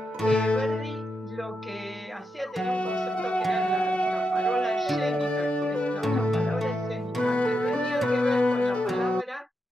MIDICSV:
0, 0, Header, 1, 6, 480
1, 0, Start_track
1, 0, Tempo, 580833
1, 165, Time_signature, 4, 2, 24, 8
1, 1127, Tempo, 599401
1, 3047, Tempo, 570885
1, 7634, End_track
2, 0, Start_track
2, 0, Title_t, "Dizi"
2, 0, Program_c, 0, 73
2, 158, Note_on_c, 0, 69, 97
2, 607, Note_off_c, 0, 69, 0
2, 1942, Note_on_c, 0, 78, 36
2, 1977, Note_off_c, 0, 78, 0
2, 1982, Note_on_c, 0, 88, 37
2, 2002, Note_off_c, 0, 88, 0
2, 2006, Note_on_c, 0, 86, 41
2, 2024, Note_off_c, 0, 86, 0
2, 2029, Note_on_c, 0, 83, 44
2, 2056, Note_off_c, 0, 83, 0
2, 2061, Note_on_c, 0, 81, 47
2, 2086, Note_off_c, 0, 81, 0
2, 2091, Note_on_c, 0, 78, 82
2, 2544, Note_off_c, 0, 78, 0
2, 2564, Note_on_c, 0, 78, 75
2, 2791, Note_off_c, 0, 78, 0
2, 2811, Note_on_c, 0, 78, 83
2, 3141, Note_off_c, 0, 78, 0
2, 3160, Note_on_c, 0, 78, 80
2, 3502, Note_off_c, 0, 78, 0
2, 3539, Note_on_c, 0, 78, 80
2, 3760, Note_off_c, 0, 78, 0
2, 3771, Note_on_c, 0, 76, 76
2, 4007, Note_on_c, 0, 74, 74
2, 4020, Note_off_c, 0, 76, 0
2, 4248, Note_off_c, 0, 74, 0
2, 4252, Note_on_c, 0, 74, 75
2, 4692, Note_off_c, 0, 74, 0
2, 4715, Note_on_c, 0, 71, 70
2, 4957, Note_on_c, 0, 69, 73
2, 4970, Note_off_c, 0, 71, 0
2, 5425, Note_off_c, 0, 69, 0
2, 5430, Note_on_c, 0, 69, 59
2, 5652, Note_off_c, 0, 69, 0
2, 5902, Note_on_c, 0, 71, 90
2, 6367, Note_on_c, 0, 74, 86
2, 6379, Note_off_c, 0, 71, 0
2, 6612, Note_on_c, 0, 71, 87
2, 6625, Note_off_c, 0, 74, 0
2, 7106, Note_off_c, 0, 71, 0
2, 7111, Note_on_c, 0, 71, 77
2, 7222, Note_off_c, 0, 71, 0
2, 7227, Note_on_c, 0, 69, 67
2, 7350, Note_on_c, 0, 66, 71
2, 7362, Note_off_c, 0, 69, 0
2, 7634, Note_off_c, 0, 66, 0
2, 7634, End_track
3, 0, Start_track
3, 0, Title_t, "Hammered dulcimer"
3, 0, Program_c, 1, 15
3, 0, Note_on_c, 1, 69, 70
3, 0, Note_on_c, 1, 71, 49
3, 0, Note_on_c, 1, 74, 68
3, 115, Note_off_c, 1, 71, 0
3, 119, Note_on_c, 1, 71, 69
3, 170, Note_off_c, 1, 69, 0
3, 174, Note_on_c, 1, 69, 87
3, 685, Note_off_c, 1, 74, 0
3, 2092, Note_on_c, 1, 78, 76
3, 2326, Note_on_c, 1, 76, 68
3, 2333, Note_off_c, 1, 71, 0
3, 2546, Note_off_c, 1, 69, 0
3, 2577, Note_off_c, 1, 78, 0
3, 2580, Note_on_c, 1, 78, 74
3, 2817, Note_off_c, 1, 78, 0
3, 2820, Note_on_c, 1, 78, 77
3, 2869, Note_off_c, 1, 78, 0
3, 2872, Note_on_c, 1, 78, 55
3, 2928, Note_off_c, 1, 78, 0
3, 2931, Note_on_c, 1, 78, 63
3, 2991, Note_off_c, 1, 78, 0
3, 2994, Note_on_c, 1, 78, 59
3, 3056, Note_off_c, 1, 78, 0
3, 3059, Note_on_c, 1, 78, 67
3, 3110, Note_off_c, 1, 78, 0
3, 3114, Note_on_c, 1, 78, 57
3, 3182, Note_off_c, 1, 78, 0
3, 3186, Note_on_c, 1, 78, 65
3, 3296, Note_off_c, 1, 76, 0
3, 3299, Note_on_c, 1, 76, 73
3, 3545, Note_off_c, 1, 78, 0
3, 3548, Note_on_c, 1, 78, 76
3, 4027, Note_on_c, 1, 74, 77
3, 4260, Note_off_c, 1, 74, 0
3, 4263, Note_on_c, 1, 74, 75
3, 4605, Note_off_c, 1, 74, 0
3, 4608, Note_on_c, 1, 74, 70
3, 4728, Note_on_c, 1, 71, 68
3, 4974, Note_on_c, 1, 69, 73
3, 5228, Note_off_c, 1, 76, 0
3, 5346, Note_off_c, 1, 78, 0
3, 5434, Note_off_c, 1, 69, 0
3, 5438, Note_on_c, 1, 69, 62
3, 5916, Note_off_c, 1, 71, 0
3, 5920, Note_on_c, 1, 71, 87
3, 6143, Note_off_c, 1, 69, 0
3, 6146, Note_on_c, 1, 69, 77
3, 6382, Note_off_c, 1, 74, 0
3, 6385, Note_on_c, 1, 74, 86
3, 6632, Note_off_c, 1, 71, 0
3, 6635, Note_on_c, 1, 71, 84
3, 7235, Note_off_c, 1, 69, 0
3, 7239, Note_on_c, 1, 69, 63
3, 7372, Note_on_c, 1, 66, 65
3, 7634, Note_off_c, 1, 66, 0
3, 7634, Note_off_c, 1, 69, 0
3, 7634, Note_off_c, 1, 71, 0
3, 7634, Note_off_c, 1, 74, 0
3, 7634, End_track
4, 0, Start_track
4, 0, Title_t, "Xiao"
4, 0, Program_c, 2, 77
4, 166, Note_on_c, 2, 69, 107
4, 611, Note_off_c, 2, 69, 0
4, 2093, Note_on_c, 2, 78, 86
4, 2309, Note_off_c, 2, 78, 0
4, 2314, Note_on_c, 2, 76, 79
4, 2550, Note_on_c, 2, 78, 84
4, 2562, Note_off_c, 2, 76, 0
4, 2745, Note_off_c, 2, 78, 0
4, 2751, Note_on_c, 2, 81, 64
4, 2800, Note_on_c, 2, 78, 91
4, 2812, Note_off_c, 2, 81, 0
4, 3266, Note_on_c, 2, 76, 80
4, 3279, Note_off_c, 2, 78, 0
4, 3501, Note_on_c, 2, 78, 83
4, 3513, Note_off_c, 2, 76, 0
4, 3741, Note_on_c, 2, 76, 83
4, 3754, Note_off_c, 2, 78, 0
4, 3973, Note_on_c, 2, 74, 86
4, 3986, Note_off_c, 2, 76, 0
4, 4174, Note_off_c, 2, 74, 0
4, 4191, Note_on_c, 2, 76, 64
4, 4212, Note_on_c, 2, 74, 86
4, 4225, Note_off_c, 2, 76, 0
4, 4717, Note_on_c, 2, 71, 76
4, 4730, Note_off_c, 2, 74, 0
4, 4928, Note_off_c, 2, 71, 0
4, 4933, Note_on_c, 2, 69, 69
4, 5624, Note_off_c, 2, 69, 0
4, 5911, Note_on_c, 2, 71, 104
4, 6155, Note_on_c, 2, 69, 97
4, 6168, Note_off_c, 2, 71, 0
4, 6399, Note_on_c, 2, 74, 100
4, 6412, Note_off_c, 2, 69, 0
4, 6635, Note_on_c, 2, 71, 99
4, 6648, Note_off_c, 2, 74, 0
4, 7238, Note_on_c, 2, 69, 85
4, 7251, Note_off_c, 2, 71, 0
4, 7355, Note_on_c, 2, 66, 86
4, 7367, Note_off_c, 2, 69, 0
4, 7634, Note_off_c, 2, 66, 0
4, 7634, End_track
5, 0, Start_track
5, 0, Title_t, "Horsehead fiddle"
5, 0, Program_c, 3, 110
5, 178, Note_on_c, 3, 57, 83
5, 617, Note_off_c, 3, 57, 0
5, 2095, Note_on_c, 3, 66, 78
5, 2546, Note_off_c, 3, 66, 0
5, 2576, Note_on_c, 3, 66, 74
5, 2797, Note_off_c, 3, 66, 0
5, 2830, Note_on_c, 3, 66, 86
5, 3506, Note_off_c, 3, 66, 0
5, 3542, Note_on_c, 3, 66, 76
5, 4042, Note_on_c, 3, 62, 74
5, 4054, Note_off_c, 3, 66, 0
5, 4265, Note_off_c, 3, 62, 0
5, 4269, Note_on_c, 3, 62, 80
5, 4975, Note_on_c, 3, 57, 67
5, 4987, Note_off_c, 3, 62, 0
5, 5678, Note_off_c, 3, 57, 0
5, 5908, Note_on_c, 3, 59, 84
5, 6386, Note_on_c, 3, 62, 84
5, 6399, Note_off_c, 3, 59, 0
5, 6627, Note_off_c, 3, 62, 0
5, 6632, Note_on_c, 3, 59, 93
5, 7330, Note_off_c, 3, 59, 0
5, 7377, Note_on_c, 3, 54, 61
5, 7634, Note_off_c, 3, 54, 0
5, 7634, End_track
6, 0, Start_track
6, 0, Title_t, "Guzheng"
6, 0, Program_c, 4, 107
6, 157, Note_on_c, 4, 45, 56
6, 1605, Note_off_c, 4, 45, 0
6, 2084, Note_on_c, 4, 54, 47
6, 2783, Note_off_c, 4, 54, 0
6, 2793, Note_on_c, 4, 54, 55
6, 3993, Note_on_c, 4, 50, 59
6, 4239, Note_off_c, 4, 54, 0
6, 4956, Note_on_c, 4, 45, 62
6, 5209, Note_on_c, 4, 52, 48
6, 5423, Note_off_c, 4, 50, 0
6, 5442, Note_on_c, 4, 57, 48
6, 5894, Note_on_c, 4, 47, 63
6, 5907, Note_off_c, 4, 45, 0
6, 6156, Note_off_c, 4, 52, 0
6, 6394, Note_off_c, 4, 57, 0
6, 6611, Note_off_c, 4, 47, 0
6, 6621, Note_on_c, 4, 47, 61
6, 7357, Note_on_c, 4, 54, 56
6, 7634, Note_off_c, 4, 47, 0
6, 7634, Note_off_c, 4, 54, 0
6, 7634, End_track
0, 0, End_of_file